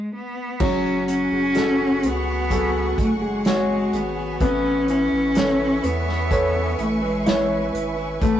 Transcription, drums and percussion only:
0.60 kick, crash
1.08 closed hi-hat
1.55 snare, closed hi-hat
2.03 closed hi-hat
2.50 kick, closed hi-hat
2.98 kick, closed hi-hat
3.45 snare, closed hi-hat
3.93 closed hi-hat
4.40 kick, closed hi-hat
4.88 closed hi-hat
5.35 snare, closed hi-hat
5.84 closed hi-hat
6.09 snare
6.31 kick, closed hi-hat
6.79 closed hi-hat
7.26 snare, closed hi-hat
7.75 closed hi-hat
8.22 kick, closed hi-hat

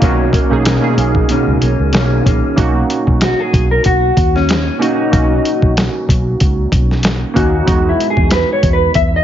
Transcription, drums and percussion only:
0.02 kick, closed hi-hat
0.33 kick, closed hi-hat
0.65 snare, closed hi-hat
0.98 closed hi-hat
1.15 kick
1.29 closed hi-hat
1.62 closed hi-hat
1.93 snare, closed hi-hat
2.26 kick, closed hi-hat
2.57 kick, closed hi-hat
2.90 closed hi-hat
3.07 kick
3.21 snare, closed hi-hat
3.53 kick, closed hi-hat
3.84 kick, closed hi-hat
4.17 kick, closed hi-hat
4.36 snare
4.49 snare, closed hi-hat
4.82 closed hi-hat
5.13 kick, closed hi-hat
5.45 closed hi-hat
5.62 kick
5.77 snare, closed hi-hat
6.09 kick, closed hi-hat
6.40 kick, closed hi-hat
6.72 kick, closed hi-hat
6.91 snare
7.03 snare, closed hi-hat
7.36 kick, closed hi-hat
7.68 kick, closed hi-hat
8.00 closed hi-hat
8.17 kick
8.31 snare, closed hi-hat
8.63 kick, closed hi-hat
8.94 kick, closed hi-hat

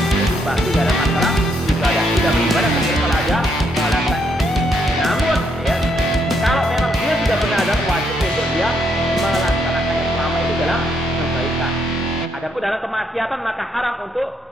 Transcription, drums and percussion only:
0.11 kick
0.27 kick, open hi-hat
0.58 kick, open hi-hat
0.74 kick
0.90 kick, open hi-hat
1.05 kick
1.22 snare, open hi-hat
1.37 kick
1.53 open hi-hat
1.69 kick
1.85 kick, open hi-hat
2.17 kick, open hi-hat
2.33 kick
2.50 snare, open hi-hat
2.82 snare
2.96 floor tom
3.12 kick, open hi-hat
3.28 kick
3.44 kick, open hi-hat
3.60 kick
3.76 snare, open hi-hat
3.92 kick
4.08 kick, open hi-hat
4.40 kick, open hi-hat
4.56 kick
4.72 kick, open hi-hat
4.88 kick
5.04 snare, open hi-hat
5.20 kick
5.36 kick, open hi-hat
5.67 kick, open hi-hat
5.83 kick
5.99 kick, open hi-hat
6.14 kick
6.30 snare, open hi-hat
6.46 kick
6.63 open hi-hat
6.78 kick
6.94 kick, open hi-hat
7.26 kick, open hi-hat
7.42 kick
7.58 snare, open hi-hat
7.73 kick
7.89 kick, open hi-hat
8.21 kick, crash
9.17 snare
9.33 snare
9.48 kick

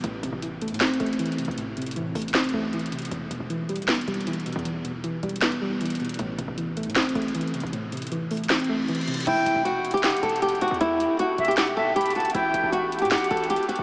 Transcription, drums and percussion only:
0.04 closed hi-hat
0.23 closed hi-hat
0.42 closed hi-hat
0.61 closed hi-hat
0.68 closed hi-hat
0.74 closed hi-hat
0.81 snare, clap, closed hi-hat
0.87 closed hi-hat
0.94 closed hi-hat
1.00 closed hi-hat
1.06 closed hi-hat
1.13 closed hi-hat
1.19 closed hi-hat
1.26 closed hi-hat
1.32 closed hi-hat
1.38 closed hi-hat
1.45 closed hi-hat
1.51 closed hi-hat
1.58 closed hi-hat
1.77 closed hi-hat
1.82 closed hi-hat
1.86 closed hi-hat
1.91 closed hi-hat
1.96 closed hi-hat
2.15 closed hi-hat, open hi-hat
2.22 closed hi-hat
2.28 closed hi-hat
2.34 snare, clap, closed hi-hat
2.39 closed hi-hat
2.44 closed hi-hat
2.49 closed hi-hat
2.73 closed hi-hat
2.79 closed hi-hat
2.86 closed hi-hat
2.92 closed hi-hat
2.99 closed hi-hat
3.02 closed hi-hat
3.05 closed hi-hat
3.11 closed hi-hat
3.31 closed hi-hat
3.50 closed hi-hat
3.69 closed hi-hat
3.76 closed hi-hat
3.82 closed hi-hat
3.88 snare, clap, closed hi-hat
3.95 closed hi-hat
4.01 closed hi-hat
4.08 closed hi-hat
4.14 closed hi-hat
4.21 closed hi-hat
4.27 closed hi-hat
4.33 closed hi-hat
4.40 closed hi-hat
4.46 closed hi-hat
4.52 closed hi-hat
4.59 closed hi-hat
4.65 closed hi-hat
4.85 closed hi-hat
5.04 closed hi-hat
5.23 closed hi-hat
5.29 closed hi-hat
5.36 closed hi-hat
5.42 snare, clap, closed hi-hat
5.52 closed hi-hat
5.81 closed hi-hat
5.85 closed hi-hat
5.90 closed hi-hat
5.95 closed hi-hat
6.00 closed hi-hat
6.05 closed hi-hat
6.09 closed hi-hat
6.14 closed hi-hat
6.19 closed hi-hat
6.39 closed hi-hat
6.58 closed hi-hat
6.77 closed hi-hat
6.83 closed hi-hat
6.90 closed hi-hat
6.96 snare, clap, closed hi-hat
7.02 closed hi-hat
7.09 closed hi-hat
7.15 closed hi-hat
7.22 closed hi-hat
7.28 closed hi-hat
7.35 closed hi-hat
7.41 closed hi-hat
7.47 closed hi-hat
7.54 closed hi-hat
7.60 closed hi-hat
7.67 closed hi-hat
7.73 closed hi-hat
7.92 closed hi-hat
7.97 closed hi-hat
8.02 closed hi-hat
8.07 closed hi-hat
8.12 closed hi-hat
8.31 closed hi-hat, open hi-hat
8.37 closed hi-hat
8.44 closed hi-hat
8.50 snare, clap, closed hi-hat
8.55 closed hi-hat
8.60 closed hi-hat
8.64 closed hi-hat
8.88 closed hi-hat
8.95 closed hi-hat
9.01 closed hi-hat
9.08 closed hi-hat
9.14 closed hi-hat
9.17 closed hi-hat
9.20 closed hi-hat
9.27 closed hi-hat, crash
9.46 closed hi-hat
9.65 closed hi-hat
9.85 closed hi-hat
9.91 closed hi-hat
9.97 closed hi-hat
10.04 snare, clap, closed hi-hat
10.10 closed hi-hat
10.17 closed hi-hat
10.23 closed hi-hat
10.29 closed hi-hat
10.36 closed hi-hat
10.42 closed hi-hat
10.49 closed hi-hat
10.55 closed hi-hat
10.61 closed hi-hat
10.68 closed hi-hat
10.74 closed hi-hat
10.81 closed hi-hat
11.00 closed hi-hat
11.19 closed hi-hat
11.38 closed hi-hat
11.45 closed hi-hat
11.51 closed hi-hat
11.57 snare, clap, closed hi-hat
11.67 closed hi-hat
11.96 closed hi-hat
12.01 closed hi-hat
12.06 closed hi-hat
12.10 closed hi-hat
12.15 closed hi-hat
12.20 closed hi-hat
12.25 closed hi-hat
12.30 closed hi-hat
12.35 closed hi-hat
12.54 closed hi-hat
12.73 closed hi-hat
12.92 closed hi-hat
12.99 closed hi-hat
13.05 closed hi-hat
13.11 snare, clap, closed hi-hat
13.18 closed hi-hat
13.24 closed hi-hat
13.31 closed hi-hat
13.37 closed hi-hat
13.44 closed hi-hat
13.50 closed hi-hat
13.56 closed hi-hat
13.63 closed hi-hat
13.69 closed hi-hat
13.76 closed hi-hat

